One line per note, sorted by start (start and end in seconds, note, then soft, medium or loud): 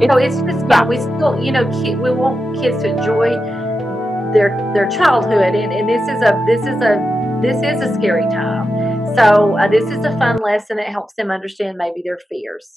0.00 3.37 A2 medium
0.00 3.38 D3 loud
0.00 3.37 F#3 medium
0.00 10.38 A3 medium
0.00 3.45 B3 soft
0.00 10.38 E4 loud
0.00 10.38 A4 medium
2.57 3.39 D5 loud
2.98 4.35 F#5 medium
3.37 10.38 B2 medium
3.37 3.80 E5 loud
3.78 4.57 B4 medium
3.78 4.21 F#5 loud
3.97 10.38 E3 medium
4.20 5.02 G5 loud
4.59 5.36 B4 medium
4.99 6.78 F#4 soft
4.99 6.64 A5 loud
5.21 8.84 E5 medium
6.62 7.60 D4 medium
6.62 7.46 F#5 loud
7.22 7.41 B3 medium
7.42 8.62 B3 medium
7.42 9.09 E5 loud
7.83 8.80 G3 medium
8.63 10.38 B3 soft
9.08 9.86 D5 medium
9.87 10.38 E5 loud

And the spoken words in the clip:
So it's just yeah. fun. We still, you know, ki- we want kids to enjoy their their childhood, and and this is a this is a this is a scary time. So uh, this is a fun lesson that helps them understand maybe their fears.